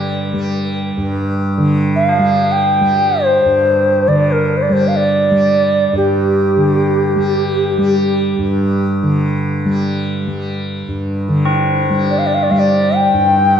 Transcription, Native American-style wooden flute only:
0, 0, Header, 1, 2, 480
1, 0, Start_track
1, 0, Tempo, 500000
1, 13048, End_track
2, 0, Start_track
2, 0, Title_t, "Native American-style wooden flute"
2, 0, Program_c, 0, 77
2, 1880, Note_on_c, 0, 77, 83
2, 2417, Note_on_c, 0, 79, 90
2, 2432, Note_off_c, 0, 77, 0
2, 3103, Note_on_c, 0, 72, 84
2, 3117, Note_off_c, 0, 79, 0
2, 3918, Note_on_c, 0, 74, 75
2, 3932, Note_off_c, 0, 72, 0
2, 4146, Note_on_c, 0, 70, 70
2, 4160, Note_off_c, 0, 74, 0
2, 4388, Note_on_c, 0, 72, 70
2, 4403, Note_off_c, 0, 70, 0
2, 4438, Note_on_c, 0, 74, 60
2, 4453, Note_off_c, 0, 72, 0
2, 4539, Note_on_c, 0, 72, 69
2, 4554, Note_off_c, 0, 74, 0
2, 4683, Note_on_c, 0, 77, 53
2, 4697, Note_off_c, 0, 72, 0
2, 4766, Note_on_c, 0, 74, 81
2, 4780, Note_off_c, 0, 77, 0
2, 5726, Note_off_c, 0, 74, 0
2, 5732, Note_on_c, 0, 67, 68
2, 8073, Note_off_c, 0, 67, 0
2, 11622, Note_on_c, 0, 74, 60
2, 11699, Note_on_c, 0, 77, 59
2, 11713, Note_off_c, 0, 74, 0
2, 11776, Note_on_c, 0, 74, 60
2, 11791, Note_off_c, 0, 77, 0
2, 11851, Note_on_c, 0, 77, 60
2, 11865, Note_off_c, 0, 74, 0
2, 11933, Note_on_c, 0, 74, 58
2, 11947, Note_off_c, 0, 77, 0
2, 12010, Note_on_c, 0, 77, 57
2, 12024, Note_off_c, 0, 74, 0
2, 12095, Note_on_c, 0, 74, 78
2, 12110, Note_off_c, 0, 77, 0
2, 12440, Note_on_c, 0, 79, 95
2, 12454, Note_off_c, 0, 74, 0
2, 13048, Note_off_c, 0, 79, 0
2, 13048, End_track
0, 0, End_of_file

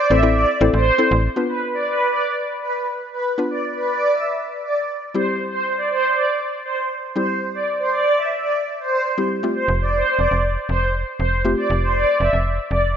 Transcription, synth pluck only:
0, 0, Header, 1, 2, 480
1, 0, Start_track
1, 0, Tempo, 504202
1, 1299, Time_signature, 4, 2, 24, 8
1, 12341, End_track
2, 0, Start_track
2, 0, Title_t, "Synth pluck"
2, 0, Program_c, 0, 84
2, 101, Note_on_c, 0, 60, 79
2, 102, Note_on_c, 0, 64, 78
2, 103, Note_on_c, 0, 69, 74
2, 105, Note_on_c, 0, 72, 91
2, 175, Note_off_c, 0, 60, 0
2, 175, Note_off_c, 0, 64, 0
2, 176, Note_off_c, 0, 69, 0
2, 176, Note_off_c, 0, 72, 0
2, 217, Note_on_c, 0, 60, 84
2, 219, Note_on_c, 0, 64, 77
2, 220, Note_on_c, 0, 69, 77
2, 222, Note_on_c, 0, 74, 90
2, 441, Note_off_c, 0, 60, 0
2, 442, Note_off_c, 0, 64, 0
2, 443, Note_off_c, 0, 69, 0
2, 444, Note_off_c, 0, 74, 0
2, 578, Note_on_c, 0, 60, 85
2, 580, Note_on_c, 0, 64, 80
2, 583, Note_on_c, 0, 69, 82
2, 583, Note_on_c, 0, 72, 99
2, 802, Note_off_c, 0, 60, 0
2, 803, Note_off_c, 0, 64, 0
2, 804, Note_off_c, 0, 69, 0
2, 804, Note_off_c, 0, 72, 0
2, 936, Note_on_c, 0, 60, 88
2, 938, Note_on_c, 0, 64, 85
2, 941, Note_on_c, 0, 69, 83
2, 942, Note_on_c, 0, 72, 99
2, 1235, Note_off_c, 0, 60, 0
2, 1236, Note_off_c, 0, 64, 0
2, 1238, Note_off_c, 0, 69, 0
2, 1238, Note_off_c, 0, 72, 0
2, 1296, Note_on_c, 0, 59, 66
2, 1299, Note_on_c, 0, 62, 61
2, 1302, Note_on_c, 0, 65, 61
2, 1305, Note_on_c, 0, 71, 69
2, 3180, Note_off_c, 0, 59, 0
2, 3181, Note_off_c, 0, 62, 0
2, 3183, Note_off_c, 0, 65, 0
2, 3184, Note_off_c, 0, 71, 0
2, 3216, Note_on_c, 0, 59, 67
2, 3219, Note_on_c, 0, 62, 61
2, 3223, Note_on_c, 0, 65, 58
2, 3227, Note_on_c, 0, 71, 72
2, 4864, Note_off_c, 0, 59, 0
2, 4866, Note_off_c, 0, 62, 0
2, 4868, Note_off_c, 0, 65, 0
2, 4870, Note_off_c, 0, 71, 0
2, 4897, Note_on_c, 0, 55, 66
2, 4900, Note_on_c, 0, 60, 59
2, 4903, Note_on_c, 0, 64, 59
2, 4907, Note_on_c, 0, 67, 72
2, 6780, Note_off_c, 0, 55, 0
2, 6782, Note_off_c, 0, 60, 0
2, 6783, Note_off_c, 0, 64, 0
2, 6785, Note_off_c, 0, 67, 0
2, 6813, Note_on_c, 0, 55, 67
2, 6816, Note_on_c, 0, 60, 58
2, 6818, Note_on_c, 0, 64, 56
2, 6823, Note_on_c, 0, 67, 74
2, 8698, Note_off_c, 0, 55, 0
2, 8700, Note_off_c, 0, 60, 0
2, 8701, Note_off_c, 0, 64, 0
2, 8703, Note_off_c, 0, 67, 0
2, 8736, Note_on_c, 0, 55, 57
2, 8737, Note_on_c, 0, 60, 52
2, 8739, Note_on_c, 0, 64, 51
2, 8741, Note_on_c, 0, 67, 63
2, 8969, Note_off_c, 0, 60, 0
2, 8974, Note_off_c, 0, 67, 0
2, 8978, Note_off_c, 0, 55, 0
2, 8978, Note_on_c, 0, 57, 63
2, 8980, Note_off_c, 0, 64, 0
2, 8980, Note_on_c, 0, 60, 59
2, 8984, Note_on_c, 0, 65, 58
2, 8986, Note_on_c, 0, 67, 72
2, 10861, Note_off_c, 0, 57, 0
2, 10862, Note_off_c, 0, 60, 0
2, 10864, Note_off_c, 0, 65, 0
2, 10865, Note_off_c, 0, 67, 0
2, 10896, Note_on_c, 0, 57, 66
2, 10898, Note_on_c, 0, 60, 60
2, 10902, Note_on_c, 0, 65, 60
2, 10905, Note_on_c, 0, 67, 70
2, 12341, Note_off_c, 0, 57, 0
2, 12341, Note_off_c, 0, 60, 0
2, 12341, Note_off_c, 0, 65, 0
2, 12341, Note_off_c, 0, 67, 0
2, 12341, End_track
0, 0, End_of_file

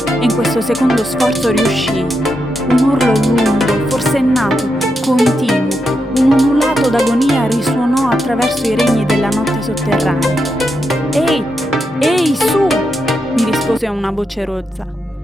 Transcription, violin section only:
0, 0, Header, 1, 2, 480
1, 0, Start_track
1, 0, Tempo, 451128
1, 80, Time_signature, 4, 2, 24, 8
1, 14657, End_track
2, 0, Start_track
2, 0, Title_t, "Violin section"
2, 0, Program_c, 0, 48
2, 76, Note_on_c, 0, 77, 91
2, 161, Note_off_c, 0, 77, 0
2, 1280, Note_on_c, 0, 74, 85
2, 1365, Note_off_c, 0, 74, 0
2, 1676, Note_on_c, 0, 74, 91
2, 1761, Note_off_c, 0, 74, 0
2, 1999, Note_on_c, 0, 76, 89
2, 2084, Note_off_c, 0, 76, 0
2, 3199, Note_on_c, 0, 79, 86
2, 3285, Note_off_c, 0, 79, 0
2, 3597, Note_on_c, 0, 81, 85
2, 3682, Note_off_c, 0, 81, 0
2, 3918, Note_on_c, 0, 72, 86
2, 4003, Note_off_c, 0, 72, 0
2, 5121, Note_on_c, 0, 69, 85
2, 5206, Note_off_c, 0, 69, 0
2, 5517, Note_on_c, 0, 69, 89
2, 5602, Note_off_c, 0, 69, 0
2, 5838, Note_on_c, 0, 75, 92
2, 5923, Note_off_c, 0, 75, 0
2, 7039, Note_on_c, 0, 72, 90
2, 7124, Note_off_c, 0, 72, 0
2, 7435, Note_on_c, 0, 72, 88
2, 7521, Note_off_c, 0, 72, 0
2, 7758, Note_on_c, 0, 77, 89
2, 7843, Note_off_c, 0, 77, 0
2, 8959, Note_on_c, 0, 74, 88
2, 9044, Note_off_c, 0, 74, 0
2, 9357, Note_on_c, 0, 74, 92
2, 9443, Note_off_c, 0, 74, 0
2, 9679, Note_on_c, 0, 76, 91
2, 9764, Note_off_c, 0, 76, 0
2, 10880, Note_on_c, 0, 72, 85
2, 10965, Note_off_c, 0, 72, 0
2, 11277, Note_on_c, 0, 71, 85
2, 11362, Note_off_c, 0, 71, 0
2, 11598, Note_on_c, 0, 72, 91
2, 11683, Note_off_c, 0, 72, 0
2, 12800, Note_on_c, 0, 69, 84
2, 12885, Note_off_c, 0, 69, 0
2, 13199, Note_on_c, 0, 69, 90
2, 13284, Note_off_c, 0, 69, 0
2, 13520, Note_on_c, 0, 75, 89
2, 13605, Note_off_c, 0, 75, 0
2, 14657, End_track
0, 0, End_of_file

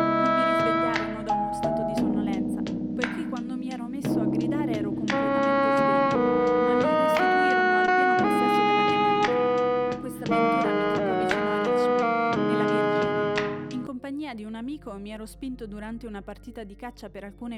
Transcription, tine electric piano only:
0, 0, Header, 1, 2, 480
1, 0, Start_track
1, 0, Tempo, 689655
1, 1377, Time_signature, 6, 3, 24, 8
1, 9651, End_track
2, 0, Start_track
2, 0, Title_t, "Tine electric piano"
2, 0, Program_c, 0, 4
2, 0, Note_on_c, 0, 49, 49
2, 0, Note_on_c, 0, 56, 47
2, 0, Note_on_c, 0, 59, 49
2, 0, Note_on_c, 0, 64, 51
2, 0, Note_on_c, 0, 75, 57
2, 66, Control_c, 0, 64, 127
2, 902, Note_on_c, 0, 80, 64
2, 1123, Note_off_c, 0, 80, 0
2, 1143, Note_on_c, 0, 76, 62
2, 1343, Note_off_c, 0, 49, 0
2, 1348, Note_off_c, 0, 64, 0
2, 1352, Note_off_c, 0, 56, 0
2, 1357, Note_off_c, 0, 59, 0
2, 1364, Note_off_c, 0, 76, 0
2, 1366, Note_off_c, 0, 75, 0
2, 1368, Note_on_c, 0, 59, 68
2, 1375, Note_on_c, 0, 54, 59
2, 1386, Control_c, 0, 64, 0
2, 1387, Note_on_c, 0, 56, 64
2, 1399, Note_on_c, 0, 58, 58
2, 1409, Note_on_c, 0, 63, 65
2, 1501, Control_c, 0, 64, 127
2, 2785, Note_off_c, 0, 59, 0
2, 2788, Note_off_c, 0, 54, 0
2, 2794, Note_off_c, 0, 56, 0
2, 2800, Note_off_c, 0, 58, 0
2, 2804, Note_on_c, 0, 49, 64
2, 2805, Note_off_c, 0, 63, 0
2, 2814, Note_on_c, 0, 51, 50
2, 2825, Control_c, 0, 64, 0
2, 2825, Note_on_c, 0, 56, 54
2, 2836, Note_on_c, 0, 59, 63
2, 2846, Note_on_c, 0, 63, 72
2, 2860, Note_on_c, 0, 64, 59
2, 2861, Note_off_c, 0, 51, 0
2, 2954, Control_c, 0, 64, 127
2, 4223, Note_off_c, 0, 49, 0
2, 4232, Note_off_c, 0, 59, 0
2, 4233, Note_off_c, 0, 56, 0
2, 4240, Note_on_c, 0, 59, 56
2, 4244, Note_off_c, 0, 63, 0
2, 4251, Note_off_c, 0, 64, 0
2, 4253, Note_on_c, 0, 54, 46
2, 4265, Note_on_c, 0, 56, 47
2, 4267, Control_c, 0, 64, 0
2, 4277, Note_on_c, 0, 70, 51
2, 4286, Note_on_c, 0, 63, 57
2, 4378, Control_c, 0, 64, 127
2, 5661, Note_off_c, 0, 59, 0
2, 5667, Note_off_c, 0, 54, 0
2, 5673, Note_off_c, 0, 56, 0
2, 5679, Note_off_c, 0, 70, 0
2, 5684, Note_off_c, 0, 63, 0
2, 5684, Note_on_c, 0, 49, 55
2, 5695, Note_on_c, 0, 64, 50
2, 5706, Control_c, 0, 64, 0
2, 5706, Note_on_c, 0, 56, 52
2, 5719, Note_on_c, 0, 59, 52
2, 5729, Note_on_c, 0, 63, 58
2, 5837, Control_c, 0, 64, 127
2, 7102, Note_off_c, 0, 49, 0
2, 7108, Note_off_c, 0, 64, 0
2, 7114, Note_off_c, 0, 56, 0
2, 7120, Note_off_c, 0, 59, 0
2, 7125, Note_off_c, 0, 63, 0
2, 7128, Note_on_c, 0, 51, 55
2, 7136, Note_on_c, 0, 54, 48
2, 7146, Control_c, 0, 64, 0
2, 7146, Note_on_c, 0, 56, 49
2, 7161, Note_on_c, 0, 70, 48
2, 7173, Note_on_c, 0, 63, 58
2, 7286, Control_c, 0, 64, 127
2, 8545, Note_off_c, 0, 51, 0
2, 8549, Note_off_c, 0, 54, 0
2, 8554, Note_off_c, 0, 56, 0
2, 8561, Note_off_c, 0, 70, 0
2, 8565, Note_on_c, 0, 49, 58
2, 8567, Note_off_c, 0, 63, 0
2, 8575, Note_on_c, 0, 52, 46
2, 8583, Note_on_c, 0, 56, 47
2, 8587, Control_c, 0, 64, 0
2, 8595, Note_on_c, 0, 59, 50
2, 8608, Note_on_c, 0, 63, 56
2, 8727, Control_c, 0, 64, 127
2, 9651, Note_off_c, 0, 49, 0
2, 9651, Note_off_c, 0, 52, 0
2, 9651, Note_off_c, 0, 56, 0
2, 9651, Note_off_c, 0, 59, 0
2, 9651, Note_off_c, 0, 63, 0
2, 9651, End_track
0, 0, End_of_file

